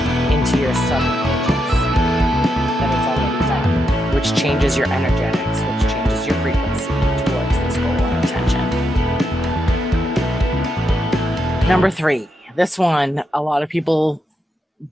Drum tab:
CC |x-x-x-x-x-x-x-x-|x-x-x-x-x-x-----|----------------|----------------|
RD |----------------|----------------|x-x-x-x-x-x-x-x-|x-x-x-x-x-x-x-x-|
SD |----o-------o---|----o-------o---|----o-------o---|----o-------o---|
T2 |----------------|--------------o-|----------------|----------------|
FT |----------------|---------------o|----------------|----------------|
BD |--o-----------o-|o-o-------------|o-o---o---o-----|o-o---o---o---o-|

CC |----------------|----------------|x---------------|
RD |x-x-x-x-x-x-x-x-|x-x-x-x-x-x-x-x-|----------------|
SD |----o-------o---|----o-------o---|----------------|
T2 |----------------|----------------|----------------|
FT |----------------|----------------|----------------|
BD |--o---o---o-----|o-o---o---o-----|o---------------|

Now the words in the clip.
into your subconscious that it's already done. which changes your energetics, which changes your frequency towards this goal or intention. Number three, this one, a lot of people